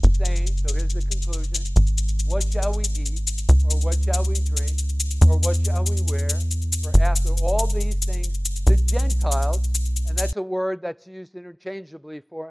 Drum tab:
SH |xxxxxxxxxxxxxxxx|xxxxxxxxxxxxxxxx|xxxxxxxxxxxxxxxx|xxxxxxxxxxxxxxxx|

SH |xxxxxxxxxxxxxxxx|xxxxxxxxxxxxxxxx|